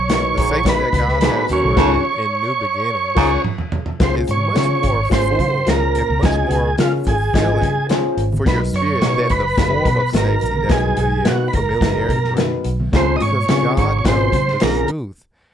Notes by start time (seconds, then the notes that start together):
Already playing: B1 C#5
0.09 B3 D#4 F#4 A#4, snare, closed hi-hat, high conga
0.37 A#1 G#2, kick, closed hi-hat
0.64 B3 D#4 F#4 A#4, kick, snare, closed hi-hat, muted conga
0.69 B4
0.93 C#2, kick, closed hi-hat, muted conga
1.08 snare
1.20 G#2 B3 D#4 F#4 A#4, snare, closed hi-hat, high conga
1.49 D#2 F#2 C#5, closed hi-hat
1.62 B1, high conga
1.76 C#2 F2 C#4 F4 G#4 A#4, kick, snare, crash
3.14 C#2 G#2 C#4 F4 G#4 A#4, kick, snare, crash
3.44 mid tom
3.58 floor tom
3.72 floor tom
3.86 floor tom
3.99 C#2 C#4 F4 G#4 C5, kick, snare, closed hi-hat, muted conga
4.04 C5
4.28 G#2 C#5, closed hi-hat, muted conga
4.54 C#3 C#4 F4 G#4 C5, snare, closed hi-hat, high conga
4.83 G#1, kick, closed hi-hat
5.09 G#1 C#4 F4 G#4 C5, kick, snare, closed hi-hat, muted conga
5.39 C#3, kick, closed hi-hat, muted conga, low conga
5.66 C#2 C#4 F4 G#4 A#4 C5, snare, closed hi-hat, high conga
5.95 closed hi-hat
6.08 C#2, high conga
6.22 C#2 C#4 F4 G#4 D#5, kick, snare, closed hi-hat, muted conga
6.49 C#2, closed hi-hat, muted conga
6.78 C#3 C#4 F4 G#4 A#4, snare, closed hi-hat, high conga
7.07 G#1 G#4, kick, closed hi-hat
7.33 G#1 C#4 F4 G#4 D#5, kick, snare, closed hi-hat, muted conga
7.61 C#3, kick, closed hi-hat, muted conga
7.89 C#4 F4 G#4 C5, snare, closed hi-hat, high conga
8.17 G#1, closed hi-hat
8.32 high conga
8.45 B1 B3 D#4 F#4 A#4 B4, kick, snare, closed hi-hat, muted conga
8.73 F#2 C#5, closed hi-hat
9.01 B2 B3 D#4 F#4 A#4, snare, closed hi-hat, high conga
9.30 F#1 B4, kick, closed hi-hat
9.57 F#1 B3 D#4 F#4 A#4, kick, snare, closed hi-hat, muted conga
9.85 B2, kick, closed hi-hat, muted conga, low conga
10.12 G#1 B3 D#4 F#4 A#4, snare, closed hi-hat, high conga
10.17 A#4
10.41 A#1, closed hi-hat
10.56 high conga
10.67 B1 B3 D#4 F#4 A#4, kick, snare, closed hi-hat, muted conga
10.71 G#4
10.97 B1, closed hi-hat
11.24 B2 B3 D#4 F#4 A#4, snare, closed hi-hat, high conga
11.28 F#4
11.48 B4
11.53 F#1 A#4, kick, closed hi-hat
11.80 F#1 B3 D#4 F#4 A#4, kick, snare, closed hi-hat, muted conga
12.09 B2, kick, closed hi-hat, muted conga
12.24 snare
12.35 B3 D#4 F#4 A#4, snare, closed hi-hat, high conga
12.64 B1, closed hi-hat
12.80 high conga
12.92 C#2 F2 C4 C#4 F4 G#4, kick, snare, closed hi-hat, muted conga
12.96 C5
13.16 D#5, closed hi-hat
13.21 G#2 C#5, muted conga
13.48 C#3 C4 C#4 F4 G#4, snare, closed hi-hat, high conga
13.77 G#1 G#2 C#5, kick, closed hi-hat
13.99 C#5
14.04 G#1 C4 C#4 F4 G#4 C5, kick, snare, closed hi-hat, muted conga
14.32 C#3, kick, closed hi-hat, muted conga, low conga
14.48 snare
14.60 A#1 G#2 C4 C#4 F4 G#4 A#4, snare, closed hi-hat, high conga
14.88 F2, closed hi-hat